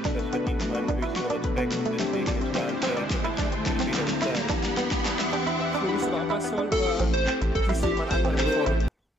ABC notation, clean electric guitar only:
X:1
M:4/4
L:1/16
Q:1/4=108
K:Ador
V:1 name="Clean electric guitar"
D z B, z3 D E z D z B, z A, z G, | D z C z C z2 E D z2 C z2 E z | D z B, z3 D E z D z B, z E z D | A, z C z C z2 E D z2 C z2 E z |]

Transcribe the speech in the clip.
Das verdient meinen höchsten Respekt und deswegen ist Ryan Searle für mich der Spieler des Tages. Flo, bist du da auch bei Searle oder siehst du jemand anderen also, vorne?